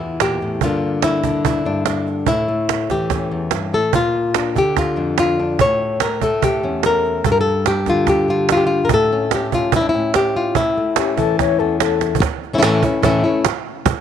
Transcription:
Already playing: E3 E4
0.00 E2
0.20 A#2 G4, cajon slap
0.41 A2, cajon slap
0.61 G2 D3 A#3 F4, cajon bass
0.65 D4
1.02 E4, cajon slap
1.24 D3 D4, cajon bass
1.45 E4, cajon bass
1.65 G2 D4
1.86 D4, cajon slap
2.07 cajon slap
2.26 A2 E4, cajon bass
2.48 A3
2.69 cajon slap
2.90 E3 G4, cajon bass, cajon slap
3.10 C#4, cajon bass, cajon slap
3.31 E2
3.51 G2, cajon slap
3.73 A2 A4, cajon slap
3.93 A#2 F4, cajon bass
4.34 D4, cajon slap
4.55 D3 G4, cajon bass
4.77 F4, cajon bass, cajon slap
4.96 F2 D4
5.18 F4, cajon slap
5.40 D4
5.59 A2 C#5, cajon bass
6.00 A#4, cajon slap
6.21 A3 A4, cajon bass
6.42 G4, cajon bass
6.63 E2 C#4
6.83 A#4, cajon slap
7.05 cajon slap
7.24 G2 A4, cajon bass
7.32 A#4
7.41 A4
7.66 G4, cajon slap
7.86 D3 F4, cajon bass, cajon slap
8.07 G4, cajon bass, cajon slap
8.28 D3 F4
8.49 F4, cajon slap
8.57 G4
8.67 F4, cajon slap
8.85 A#4
8.89 A2, cajon bass
8.94 A4
9.12 C#4
9.31 G4, cajon slap
9.52 C#4 F4, cajon bass
9.72 E4, cajon bass
9.81 D4
9.89 E4
9.94 A2 C#4
10.14 G4, cajon slap
10.36 F4
10.55 A2 E4, cajon bass
10.77 A3
10.96 C#4 G4, cajon slap
11.17 E3 A4, cajon bass
11.39 C#5, cajon bass, cajon slap
11.59 E2 C#4 A4
11.80 A3 A4, cajon slap
12.01 cajon slap
12.15 cajon bass
12.20 muted nylon-string guitar stroke, cajon bass, cajon slap
12.43 cajon slap
12.53 E3 A3 C#4 E4
12.58 E3 A3 C#4 E4
12.62 A2 E3 A3 C#4 E4, cajon slap
12.82 A3 C#4 E4, cajon bass
13.03 A2 E3 A3 C#4 E4, cajon bass
13.24 A3 C#4 E4, cajon slap
13.45 muted nylon-string guitar stroke, cajon slap
13.86 muted nylon-string guitar stroke, cajon bass

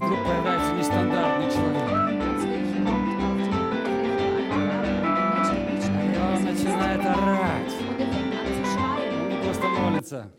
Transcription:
Already playing: G3 C4 E4 G4 C5
0.11 G2 C3 A#3 G4 B4 C5 E5 G5
0.15 C4 E4
0.24 C#2 C3 G3 A3 C4 E4 G4 C5 E5 G5
0.44 C3 A3 E4 G4 A4 C5 G5, muted upright bass stroke
0.48 C4
0.57 D2 D3 A3 D4 F#4 A4 D5 F#5 A5
0.76 D3 A3 F#4 A4 D5 F#5 A5
0.80 D4
0.89 G2 D3 A3 B3 D4 F#4 A4 D5 F#5 A5
1.08 D3 B3 A4 D5 F#5 A5, muted upright bass stroke
1.12 D4 F#4
1.21 A2 D3 A3 C4 D4 D5 F#5 A5
1.25 F#4 A4
1.41 A2 D3 C4 F#4 A4 D5 F#5 A5
1.45 D4
1.54 F#2 D3 A3 B3 D4 F#4 A4 D5 F#5 A5
1.74 D3 B3 D4 F#4 A4 D5 F#5 A5
1.86 G1 G2 D3 G3 B3 D4 G4 E5
2.06 G2 D3 G3 B3 D4 G4 D5
2.19 C2 G2 D3 E3 G3 B3 D4 G4 A4
2.39 G2 E3 G3 B3 D4 G4
2.51 D2 G2 F3 G3 B3 D4
2.56 G4
2.72 D2 G2 F3 B3 D4 G4
2.76 G3
2.85 B1 G2 D3 E3 G3 B3 D4 G4 B4
3.05 G2 E3 G3 B3 D4 G4
3.18 C2 C3 G3 C4 E4 G4
3.38 C3 G3 E4 G4
3.42 C4
3.51 F2 C3 G3 A3 C4 E4 G4 A4
3.71 C3 A3 C4 E4 G4 B4, muted upright bass stroke
3.84 G2 C3 G3 A#3 C4 E4 G4
4.03 G2 C3 A#3 C4 E4 G4
4.17 F1 C3 G3 A3 C4 E4 G4
4.37 C3 A3 C4 E4 G4
4.50 G1 G2 D3 G3 B3 D4 A#4 D5
4.54 G4
4.69 G2 D3 D4 G4 A#4 D5, muted upright bass stroke
4.73 G3 B3
4.83 C2 G2 D3 E3 G3 B3 D4 G4 A#4 D5
5.03 G2 E3 G3 B3 D4 G4 B4 E5, muted upright bass stroke
5.15 D2 G2 F3 G3 B3 D4 G4 B4 E5
5.35 D2 G2 F3 G3 B3 D4 G4 B4 E5
5.47 B1 G2 D3 E3 G3 B3 D4 G4 D5
5.67 G2 E3 G3 B3 D4 G4
5.81 G1 G2 D3 G3 B3 D4 G4
6.00 G2 D3 G3 B3 D4 G4, muted upright bass stroke
6.13 C2 G2 D3 E3 G3 B3 D4 G4
6.32 G2 E3 B3 D4 G4
6.36 G3
6.46 D2 G2 F3 G3 B3 D4
6.51 G4
6.65 D2 G2 F3 G3 B3 D4 G4 A4
6.79 B1 G2 D3 E3 G3 B3 D4 G4 D5
6.98 G2 E3 B3 D4 G4 G5, muted upright bass stroke
7.03 G3
7.12 C2 C3 G3 C4 E4 G4 B5
7.32 C3 G3 C4 E4 G4 C6, muted upright bass stroke
7.45 F2 C3 G3 A3 C4 E4 G4
7.64 C3 A3 C4 E4 G4, muted upright bass stroke
7.77 G2 C3 G3 A#3 C4 E4
7.82 G4
7.97 G2 C3 A#3 E4 G4
8.02 C4
8.11 E2 C3 G3 A3 C4 E4 G4
8.30 C3 A3 E4 G4, muted upright bass stroke
8.36 C4
8.44 C2 C3 G3 C4 E4
8.48 G4
8.64 C3 G3 C4 E4 G4 B4
8.77 F2 C3 G3 A3 C4 E4 G4 C5
8.96 C3 A3 E4 G4 D5
9.00 C4
9.10 G2 C3 G3 A#3 C4 E4 G4
9.29 G2 C3 A#3 C4 E4 G4
9.42 F1 C3 G3 A3 C4 E4 G4
9.61 C3 A3 C4 E4 G4 C5
9.73 G1 G2 D3 G3 B3 D4 G4 A4 D5 G5 B5
9.94 G2 D3 B3 D4 G4 B4 D5 G5 B5, muted upright bass stroke

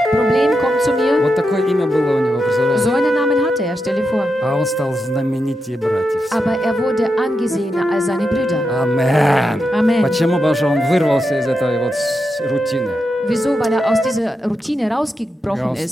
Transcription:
0.05 A4
0.52 B4
0.97 A4
1.44 G4
1.91 A4
2.39 B4
2.87 B4
3.85 C5
5.81 A4
6.31 B4
6.78 A4
7.27 G4
7.50 E4
7.72 F4
8.19 C5
8.64 B4
9.12 A4
9.59 B4
10.30 C5
10.53 D5
10.76 F5
11.00 E5
11.23 D5
11.45 C5
11.92 D5
12.39 C5
12.86 B4
13.33 A4
13.80 E5
14.04 C5

